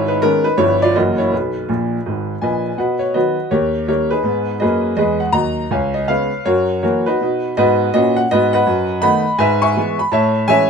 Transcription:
Already playing: G#1 G#2 E4 C#5
0.08 D#4 B4
0.21 D#3 G#3 B3 C#4 A#4
0.44 D#4 B4
0.58 G1 G2 F3 B3 E4 C#5
0.82 F4 D5
0.96 F#1 F#2 E3 F#3 A#3 F#4 D#5
1.18 E4 C#5
1.33 B1 B2 D#4 B4
1.68 A#1 A#2
2.06 G#1 G#2
2.42 A#1 A#2 B4 D#5 G#5
2.78 B2 B4 D#5 F#5
2.99 C#5
3.14 D#3 F#3 B3 F#4 B4 D#5
3.51 D#2 G4 A#4 C#5
3.88 D#3 G3 A#3 G4 A#4 C#5
4.11 D#4 G#4 B4
4.23 G#2 B3
4.60 F#2 A#3 G#4 B4 D#5
4.97 E2 G#3 G#4 B4 D#5
5.20 F#5
5.32 D#2 F#3 D#5 A#5
5.71 C#2 C#5 F5 G#5
5.94 D#5
6.08 C#3 G#3 B3 B4 C#5 F5
6.45 F#2 F#4 A#4 C#5
6.83 E3 F#3 A#3 F#4 A#4 C#5
7.06 D#4 F#4 B4
7.21 B2 D#4
7.57 G#2 B3 F#4 B4 D#5
7.94 A#2 C#4 F#4 B4 D#5
8.16 F#5
8.31 G#2 B3 F#4 B4 D#5
8.53 B4 D#5 F#5
8.67 F#2
9.02 D#3 A3 B3 D#5 F#5 B5
9.39 G#2 B4 E5 G#5
9.62 E5 G#5 C#6
9.77 E3 G#3 B3
9.99 B5
10.12 A2 C#5 E5 A5
10.48 E3 G#3 C#4 C#5 E5 G#5

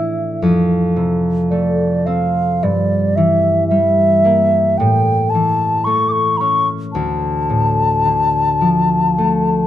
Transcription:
Already playing: A2 E3 D4 E4 E5
0.42 F2
0.96 C3
1.50 A3 D5
2.06 C4 F5
2.63 G2 D5
3.16 E3 E5
3.67 G3 E5
4.25 A#3
4.78 A2 G5
5.30 A5
5.34 E3
5.84 A3 C#6
6.09 C#6 D6
6.37 C#4 A#5 C#6
6.92 D2 A5
7.50 A2
8.05 D3
8.61 F3
9.18 A3

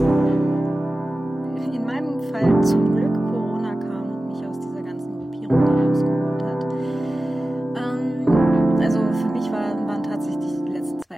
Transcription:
Already playing: C3
0.00 E3 G3
0.05 B3 D4
2.41 C3 F3
2.45 G3 A3
2.50 D4
5.50 C3 E3
5.55 G3 B3
5.60 D4
8.27 D3 F3
8.32 A3 C4
8.37 E4

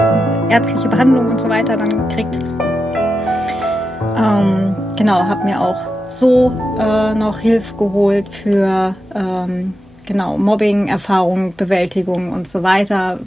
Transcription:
Already playing: A2 C#5 E5
0.10 E3
0.26 C#4
0.42 E4
0.60 C#4
0.77 E4
0.92 E3
1.11 A4
1.28 C#4
1.46 E4
1.63 C#4
1.82 E4
1.98 E2
2.31 B2
2.60 D5
2.64 E3
2.95 G#3 E5
3.27 F#5
3.62 E5
4.00 A2
4.39 E3
4.77 C#4
5.19 E4 G#5
5.40 F#5
5.63 E5
5.86 C#5
6.35 A1
6.44 E2
6.53 E3
6.59 A5
6.64 C#4
6.73 A4
6.82 C#5

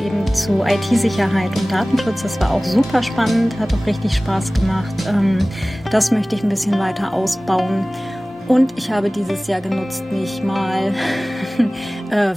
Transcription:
Already playing: G2 E3 G3 A3 C4 E4 G4 A4
0.07 E3
0.25 G2 G3 C4 E4 G4, kick, ride, tambourine
0.46 E3 C4 E4 G4
0.69 G2 G3 G4, ride, tambourine
0.89 E3 C4 E4 G4, snare
1.12 G2 G3 C4 E4 G4, ride, tambourine
1.36 E3
1.54 G2 G3 C4 E4 G4, snare, ride, tambourine
1.75 E3 C4 E4 G4
1.97 G2 G3 C4 E4 G4 C5, ride, tambourine
2.22 E3
2.40 A1 A2 E3 G3 A3 C4 E4 A4, kick, ride, tambourine
2.64 E3
2.83 A2, ride
3.05 E3 G3 C4 E4 A4
3.25 A2 E3 G3 C4 E4 A4, snare, ride, tambourine
3.49 E3
3.69 A2 G3 C4 E4 A4, kick, ride, tambourine
3.91 E3
4.13 A1 A2, kick, ride, tambourine
4.33 E3 G3 C4 E4 A4
4.54 A2 G3 C4 E4 A4, kick, ride, tambourine
4.77 E3 G3 C4 E4 A4
4.98 A2 E3 G3 C4 E4 A4, snare, tambourine
5.18 E3 G3 C4 E4 A4
5.40 A2 G3 C4 E4 A4, mid tom, tambourine
5.62 E3, floor tom
5.83 A#2 A#3 C4 D4 F4 G4
6.27 F3
6.69 A#2 A#3 C4 D4 F4
7.11 F3 A#3 C4 D4 F4
7.33 C4 D4 F4
7.55 D4 F4
7.75 C4 D4 F4
7.97 A#3 C4 D4 F4
8.39 A#2 F3 A#3 C4 D4 F4
8.83 A#3 C4 D4 F4
9.04 C4 D4 F4
9.26 A2 A3 C4 D4 F4 G4
9.71 F3 C4
10.11 A3 C4 F4 G4
10.54 F3 A3 C4 F4 G4
10.76 C4 F4 G4
11.00 A3
11.19 C4 F4 G4
11.40 A3 C4 F4 G4
11.82 F3 A3 C4 F4 G4

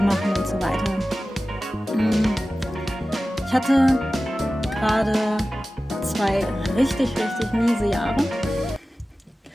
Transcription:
Already playing: G#3 A#3 C#4 F4 F#4
0.10 F#2 D#5, muted clean electric guitar stroke, snare, closed hi-hat
0.22 A#3 C#4 F4 A#4, snare
0.35 G#1 F#3 A#3 C#4 D#4, kick, closed hi-hat
0.48 A1, muted clean electric guitar stroke
0.60 G#1 C#5, muted clean electric guitar stroke, closed hi-hat
0.74 G#3 C#4 F#4 A#4
0.86 G#3 C#4 F#4 A#4, kick, closed hi-hat
0.98 G#1, muted clean electric guitar stroke, snare
1.10 G#3 C#4 F#4 A#4, snare, closed hi-hat
1.24 muted clean electric guitar stroke
1.30 B4
1.36 G#1, muted clean electric guitar stroke, kick, closed hi-hat
1.48 G#3 C#4 F#4 A#4
1.61 G#3 C#4 F#4 C#5, closed hi-hat
1.73 G#2, muted clean electric guitar stroke
1.86 F#3 A#3 C#4 D#4, muted clean electric guitar stroke, closed hi-hat
1.99 G#2 G#3 C#4 F#4 A#4
2.12 D#2 D#4 F#4 F#5, snare, closed hi-hat
2.24 G#3 C#4 F#4 A#4, kick, snare
2.36 F2 F#4 A#4 A#5, muted clean electric guitar stroke, kick, closed hi-hat
2.50 E2, muted clean electric guitar stroke
2.62 D#2 F3 A#3 C#4 F4, muted clean electric guitar stroke, kick, closed hi-hat
2.68 F#3
2.75 F#3 C#4 F4 A#4
2.87 F#3 C#4 F4 A#4, kick, closed hi-hat
3.00 D#2, muted clean electric guitar stroke
3.08 D#5, closed hi-hat
3.13 F#3 C#4 F4 A#4 C#5, snare
3.27 muted clean electric guitar stroke
3.37 F#2, muted clean electric guitar stroke, kick, closed hi-hat
3.42 F5
3.51 F#3 C#4 F4 A#4
3.63 F#3 C#4 F4 C#5, closed hi-hat
3.76 F2, muted clean electric guitar stroke
3.88 F#3 A#3 C#4 D#4, muted clean electric guitar stroke, kick, closed hi-hat
4.01 D#2 F#3 C#4 F4 A#4
4.13 D2 F#3 A3 C4 E4 E5, muted clean electric guitar stroke, snare, closed hi-hat
4.26 F#3 C4 E4 A4
4.39 D2 F#3 A3 C4 D4, closed hi-hat
4.51 D2, muted clean electric guitar stroke
4.63 C#2 F3 G#3 B3 D#4 G#5, muted clean electric guitar stroke, kick, closed hi-hat
4.76 G#3 C#4 F4 B4
4.89 G#3 C#4 F4 B4, kick, closed hi-hat
5.02 C#2, muted clean electric guitar stroke
5.14 G#3 C#4 F4 B4, snare, closed hi-hat
5.26 muted clean electric guitar stroke
5.39 B1, muted clean electric guitar stroke, kick, closed hi-hat
5.52 G#3 C#4 F4 B4
5.64 muted clean electric guitar stroke, closed hi-hat
5.77 C#2, muted clean electric guitar stroke
5.90 F3 G#3 B3 D#4, closed hi-hat
6.02 D#2, muted clean electric guitar stroke
6.14 muted clean electric guitar stroke, snare, closed hi-hat
6.27 C#2 G#3 C#4 F4 B4, kick
6.40 G#1 F3 G#3 B3 D#4, muted clean electric guitar stroke, closed hi-hat
6.53 G1, muted clean electric guitar stroke
6.65 F#1 F3 G#3 A3 C#4, muted clean electric guitar stroke, kick, closed hi-hat
6.72 A#3
6.78 A#3 C#4 F4 A#4
6.90 A#3 C#4 F4 A#4, kick, closed hi-hat
7.03 F#1, muted clean electric guitar stroke, snare
7.15 A#3 C#4 F4 A#4 F#5, snare, closed hi-hat
7.29 muted clean electric guitar stroke
7.41 A#1, muted clean electric guitar stroke, kick, closed hi-hat
7.54 A#3 C#4 F4 A#4 F5
7.67 A#3 C#4 F4 C#5, closed hi-hat
7.79 G#1, muted clean electric guitar stroke
7.92 F3 G#3 A#3 D#4, muted clean electric guitar stroke, kick, closed hi-hat
8.05 F#1 A#3 C#4 F4 A#4
8.16 F#2, snare, closed hi-hat
8.20 C#5
8.31 A#3 C#4 F4 A#4, snare
8.43 G#1 D#3 F#3 A#3 C#4, kick, open hi-hat
8.55 A1, muted clean electric guitar stroke
8.63 F5
8.67 G#1 D#5, muted clean electric guitar stroke, closed hi-hat

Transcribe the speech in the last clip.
machen und so weiter. Mm. Ich hatte gerade zwei richtig, richtig miese Jahre.